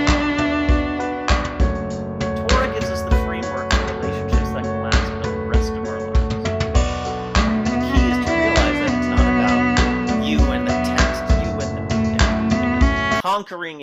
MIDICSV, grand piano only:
0, 0, Header, 1, 2, 480
1, 0, Start_track
1, 0, Key_signature, 2, "minor"
1, 0, Tempo, 606061
1, 1506, Time_signature, 4, 2, 24, 8
1, 10458, End_track
2, 0, Start_track
2, 0, Title_t, "Grand piano"
2, 0, Program_c, 0, 0
2, 0, Control_c, 0, 64, 127
2, 0, Note_on_c, 0, 35, 55
2, 0, Note_on_c, 0, 47, 57
2, 0, Note_on_c, 0, 59, 63
2, 0, Note_on_c, 0, 66, 56
2, 0, Note_on_c, 0, 69, 68
2, 0, Note_on_c, 0, 71, 93
2, 0, Note_on_c, 0, 73, 65
2, 0, Note_on_c, 0, 76, 70
2, 57, Note_off_c, 0, 59, 0
2, 57, Note_on_c, 0, 59, 61
2, 63, Note_off_c, 0, 66, 0
2, 63, Note_on_c, 0, 66, 58
2, 67, Note_on_c, 0, 74, 69
2, 265, Note_off_c, 0, 59, 0
2, 268, Note_off_c, 0, 66, 0
2, 270, Note_off_c, 0, 74, 0
2, 300, Note_on_c, 0, 59, 71
2, 304, Note_on_c, 0, 66, 70
2, 310, Note_off_c, 0, 76, 0
2, 310, Note_on_c, 0, 76, 84
2, 507, Note_off_c, 0, 59, 0
2, 509, Note_off_c, 0, 66, 0
2, 511, Note_off_c, 0, 76, 0
2, 540, Note_on_c, 0, 59, 91
2, 545, Note_on_c, 0, 66, 83
2, 549, Note_on_c, 0, 74, 99
2, 747, Note_off_c, 0, 59, 0
2, 749, Note_off_c, 0, 66, 0
2, 751, Note_off_c, 0, 74, 0
2, 779, Note_on_c, 0, 59, 78
2, 784, Note_on_c, 0, 66, 68
2, 790, Note_off_c, 0, 71, 0
2, 790, Note_on_c, 0, 71, 88
2, 986, Note_off_c, 0, 59, 0
2, 989, Note_off_c, 0, 66, 0
2, 991, Note_off_c, 0, 71, 0
2, 1023, Note_on_c, 0, 59, 80
2, 1028, Note_on_c, 0, 66, 69
2, 1033, Note_on_c, 0, 74, 88
2, 1228, Note_off_c, 0, 59, 0
2, 1230, Note_off_c, 0, 66, 0
2, 1233, Note_off_c, 0, 74, 0
2, 1234, Note_off_c, 0, 47, 0
2, 1235, Note_off_c, 0, 35, 0
2, 1262, Note_on_c, 0, 57, 78
2, 1267, Note_on_c, 0, 30, 63
2, 1267, Note_on_c, 0, 66, 71
2, 1268, Note_on_c, 0, 42, 67
2, 1272, Note_off_c, 0, 73, 0
2, 1272, Note_on_c, 0, 73, 86
2, 1276, Control_c, 0, 64, 0
2, 1281, Note_off_c, 0, 69, 0
2, 1395, Control_c, 0, 64, 127
2, 1672, Note_off_c, 0, 57, 0
2, 1674, Note_off_c, 0, 66, 0
2, 1677, Note_off_c, 0, 73, 0
2, 1742, Note_on_c, 0, 57, 77
2, 1746, Note_on_c, 0, 66, 67
2, 1750, Note_on_c, 0, 73, 86
2, 1948, Note_off_c, 0, 57, 0
2, 1950, Note_off_c, 0, 66, 0
2, 1952, Note_off_c, 0, 73, 0
2, 1981, Note_on_c, 0, 57, 81
2, 1986, Note_on_c, 0, 66, 71
2, 1990, Note_on_c, 0, 73, 87
2, 2187, Note_off_c, 0, 57, 0
2, 2190, Note_off_c, 0, 66, 0
2, 2192, Note_off_c, 0, 73, 0
2, 2221, Note_on_c, 0, 57, 73
2, 2227, Note_on_c, 0, 66, 69
2, 2231, Note_on_c, 0, 73, 84
2, 2428, Note_off_c, 0, 57, 0
2, 2430, Note_off_c, 0, 66, 0
2, 2432, Note_off_c, 0, 73, 0
2, 2462, Note_on_c, 0, 57, 92
2, 2467, Note_on_c, 0, 66, 89
2, 2471, Note_on_c, 0, 71, 104
2, 2668, Note_off_c, 0, 57, 0
2, 2670, Note_off_c, 0, 66, 0
2, 2673, Note_off_c, 0, 71, 0
2, 2702, Note_on_c, 0, 57, 79
2, 2708, Note_on_c, 0, 66, 73
2, 2711, Note_on_c, 0, 73, 90
2, 2908, Note_off_c, 0, 57, 0
2, 2911, Note_off_c, 0, 66, 0
2, 2913, Note_off_c, 0, 73, 0
2, 2943, Note_on_c, 0, 57, 82
2, 2946, Note_on_c, 0, 66, 72
2, 2952, Note_on_c, 0, 69, 87
2, 3149, Note_off_c, 0, 57, 0
2, 3150, Note_off_c, 0, 66, 0
2, 3153, Note_off_c, 0, 69, 0
2, 3155, Note_off_c, 0, 30, 0
2, 3156, Note_off_c, 0, 42, 0
2, 3186, Note_on_c, 0, 57, 74
2, 3190, Note_on_c, 0, 42, 68
2, 3190, Note_on_c, 0, 66, 67
2, 3191, Note_on_c, 0, 30, 61
2, 3194, Note_on_c, 0, 73, 85
2, 3390, Note_off_c, 0, 57, 0
2, 3392, Note_off_c, 0, 66, 0
2, 3394, Note_off_c, 0, 73, 0
2, 3421, Note_on_c, 0, 57, 100
2, 3424, Note_on_c, 0, 66, 88
2, 3429, Note_on_c, 0, 69, 104
2, 3628, Note_off_c, 0, 57, 0
2, 3629, Note_off_c, 0, 66, 0
2, 3632, Note_off_c, 0, 69, 0
2, 3660, Note_on_c, 0, 57, 77
2, 3665, Note_on_c, 0, 66, 72
2, 3670, Note_on_c, 0, 73, 84
2, 3867, Note_off_c, 0, 57, 0
2, 3870, Note_off_c, 0, 66, 0
2, 3872, Note_off_c, 0, 73, 0
2, 3902, Note_on_c, 0, 57, 79
2, 3905, Note_on_c, 0, 66, 74
2, 3912, Note_on_c, 0, 69, 90
2, 4109, Note_off_c, 0, 57, 0
2, 4110, Note_off_c, 0, 66, 0
2, 4113, Note_off_c, 0, 69, 0
2, 4144, Note_on_c, 0, 57, 74
2, 4146, Note_on_c, 0, 66, 66
2, 4153, Note_on_c, 0, 71, 84
2, 4349, Note_off_c, 0, 57, 0
2, 4351, Note_off_c, 0, 66, 0
2, 4354, Note_off_c, 0, 71, 0
2, 4382, Note_on_c, 0, 57, 97
2, 4388, Note_on_c, 0, 66, 82
2, 4390, Note_on_c, 0, 69, 102
2, 4589, Note_off_c, 0, 57, 0
2, 4591, Note_off_c, 0, 66, 0
2, 4593, Note_off_c, 0, 69, 0
2, 4619, Note_on_c, 0, 57, 77
2, 4622, Note_on_c, 0, 66, 71
2, 4627, Note_on_c, 0, 73, 84
2, 4827, Note_off_c, 0, 57, 0
2, 4829, Note_off_c, 0, 66, 0
2, 4831, Note_off_c, 0, 73, 0
2, 4857, Note_on_c, 0, 57, 75
2, 4861, Note_on_c, 0, 66, 66
2, 4866, Note_on_c, 0, 69, 84
2, 5066, Note_off_c, 0, 57, 0
2, 5068, Note_off_c, 0, 66, 0
2, 5070, Note_off_c, 0, 69, 0
2, 5077, Note_off_c, 0, 42, 0
2, 5078, Note_off_c, 0, 30, 0
2, 5100, Note_on_c, 0, 57, 68
2, 5104, Note_on_c, 0, 66, 66
2, 5107, Note_on_c, 0, 76, 76
2, 5307, Note_off_c, 0, 57, 0
2, 5309, Note_off_c, 0, 66, 0
2, 5311, Note_off_c, 0, 76, 0
2, 5339, Note_on_c, 0, 59, 102
2, 5342, Note_on_c, 0, 35, 69
2, 5342, Note_on_c, 0, 66, 94
2, 5343, Note_on_c, 0, 47, 69
2, 5348, Note_on_c, 0, 74, 113
2, 5357, Control_c, 0, 64, 0
2, 5509, Control_c, 0, 64, 127
2, 5547, Note_off_c, 0, 59, 0
2, 5548, Note_off_c, 0, 66, 0
2, 5551, Note_off_c, 0, 74, 0
2, 5581, Note_on_c, 0, 59, 78
2, 5587, Note_on_c, 0, 66, 71
2, 5591, Note_on_c, 0, 69, 84
2, 5788, Note_off_c, 0, 59, 0
2, 5791, Note_off_c, 0, 66, 0
2, 5793, Note_off_c, 0, 69, 0
2, 5816, Note_on_c, 0, 59, 66
2, 5823, Note_on_c, 0, 66, 64
2, 5828, Note_on_c, 0, 74, 73
2, 6026, Note_off_c, 0, 59, 0
2, 6029, Note_off_c, 0, 66, 0
2, 6031, Note_off_c, 0, 74, 0
2, 6057, Note_on_c, 0, 59, 62
2, 6061, Note_on_c, 0, 66, 60
2, 6065, Note_on_c, 0, 76, 69
2, 6266, Note_off_c, 0, 59, 0
2, 6268, Note_off_c, 0, 66, 0
2, 6270, Note_off_c, 0, 76, 0
2, 6297, Note_on_c, 0, 59, 60
2, 6301, Note_on_c, 0, 66, 57
2, 6306, Note_on_c, 0, 74, 67
2, 6506, Note_off_c, 0, 59, 0
2, 6508, Note_off_c, 0, 66, 0
2, 6511, Note_off_c, 0, 74, 0
2, 6539, Note_on_c, 0, 59, 84
2, 6544, Note_on_c, 0, 66, 80
2, 6548, Note_on_c, 0, 74, 93
2, 6747, Note_off_c, 0, 59, 0
2, 6749, Note_off_c, 0, 66, 0
2, 6752, Note_off_c, 0, 74, 0
2, 6776, Note_on_c, 0, 59, 90
2, 6781, Note_on_c, 0, 66, 77
2, 6784, Note_on_c, 0, 74, 97
2, 6986, Note_off_c, 0, 59, 0
2, 6988, Note_off_c, 0, 66, 0
2, 6989, Note_off_c, 0, 74, 0
2, 7019, Note_on_c, 0, 59, 65
2, 7023, Note_on_c, 0, 66, 54
2, 7028, Note_on_c, 0, 76, 67
2, 7227, Note_off_c, 0, 59, 0
2, 7229, Note_off_c, 0, 66, 0
2, 7232, Note_off_c, 0, 76, 0
2, 7233, Note_off_c, 0, 35, 0
2, 7233, Note_off_c, 0, 47, 0
2, 7261, Note_on_c, 0, 59, 89
2, 7266, Note_on_c, 0, 35, 61
2, 7266, Note_on_c, 0, 47, 60
2, 7266, Note_on_c, 0, 66, 81
2, 7270, Note_on_c, 0, 73, 96
2, 7468, Note_off_c, 0, 59, 0
2, 7471, Note_off_c, 0, 66, 0
2, 7473, Note_off_c, 0, 73, 0
2, 7498, Note_on_c, 0, 59, 70
2, 7504, Note_on_c, 0, 66, 57
2, 7508, Note_on_c, 0, 73, 74
2, 7707, Note_off_c, 0, 59, 0
2, 7710, Note_off_c, 0, 66, 0
2, 7712, Note_off_c, 0, 73, 0
2, 7742, Note_on_c, 0, 59, 80
2, 7745, Note_on_c, 0, 66, 77
2, 7749, Note_on_c, 0, 69, 89
2, 7948, Note_off_c, 0, 59, 0
2, 7950, Note_off_c, 0, 66, 0
2, 7952, Note_off_c, 0, 69, 0
2, 7979, Note_on_c, 0, 59, 65
2, 7985, Note_on_c, 0, 66, 62
2, 7989, Note_on_c, 0, 74, 72
2, 8187, Note_off_c, 0, 59, 0
2, 8190, Note_off_c, 0, 66, 0
2, 8192, Note_off_c, 0, 74, 0
2, 8220, Note_on_c, 0, 59, 63
2, 8224, Note_on_c, 0, 66, 62
2, 8227, Note_on_c, 0, 73, 75
2, 8427, Note_off_c, 0, 59, 0
2, 8429, Note_off_c, 0, 66, 0
2, 8431, Note_off_c, 0, 73, 0
2, 8459, Note_on_c, 0, 59, 86
2, 8465, Note_on_c, 0, 66, 82
2, 8469, Note_on_c, 0, 76, 101
2, 8667, Note_off_c, 0, 59, 0
2, 8670, Note_off_c, 0, 66, 0
2, 8672, Note_off_c, 0, 76, 0
2, 8698, Note_on_c, 0, 59, 91
2, 8703, Note_on_c, 0, 66, 83
2, 8708, Note_on_c, 0, 76, 96
2, 8906, Note_off_c, 0, 59, 0
2, 8909, Note_off_c, 0, 66, 0
2, 8911, Note_off_c, 0, 76, 0
2, 8914, Note_off_c, 0, 47, 0
2, 8915, Note_off_c, 0, 35, 0
2, 8939, Note_on_c, 0, 57, 81
2, 8944, Note_on_c, 0, 42, 66
2, 8945, Note_on_c, 0, 30, 71
2, 8945, Note_on_c, 0, 66, 73
2, 8949, Note_on_c, 0, 76, 92
2, 8958, Control_c, 0, 64, 0
2, 9071, Control_c, 0, 64, 127
2, 9350, Note_off_c, 0, 57, 0
2, 9353, Note_off_c, 0, 66, 0
2, 9355, Note_off_c, 0, 76, 0
2, 9419, Note_on_c, 0, 57, 64
2, 9425, Note_on_c, 0, 66, 64
2, 9429, Note_on_c, 0, 76, 75
2, 9626, Note_off_c, 0, 57, 0
2, 9629, Note_off_c, 0, 66, 0
2, 9631, Note_off_c, 0, 76, 0
2, 9661, Note_on_c, 0, 57, 74
2, 9666, Note_on_c, 0, 66, 65
2, 9669, Note_on_c, 0, 76, 77
2, 9867, Note_off_c, 0, 57, 0
2, 9870, Note_off_c, 0, 66, 0
2, 9871, Note_off_c, 0, 76, 0
2, 9904, Note_on_c, 0, 57, 65
2, 9908, Note_on_c, 0, 66, 65
2, 9913, Note_on_c, 0, 76, 82
2, 10109, Note_off_c, 0, 57, 0
2, 10111, Note_off_c, 0, 66, 0
2, 10113, Note_off_c, 0, 76, 0
2, 10139, Note_on_c, 0, 57, 69
2, 10144, Note_on_c, 0, 66, 62
2, 10150, Note_on_c, 0, 76, 70
2, 10346, Note_off_c, 0, 57, 0
2, 10348, Note_off_c, 0, 66, 0
2, 10352, Note_off_c, 0, 76, 0
2, 10378, Note_on_c, 0, 57, 95
2, 10382, Note_on_c, 0, 66, 78
2, 10387, Note_on_c, 0, 76, 105
2, 10458, Note_off_c, 0, 30, 0
2, 10458, Note_off_c, 0, 42, 0
2, 10458, Note_off_c, 0, 57, 0
2, 10458, Note_off_c, 0, 66, 0
2, 10458, Note_off_c, 0, 76, 0
2, 10458, End_track
0, 0, End_of_file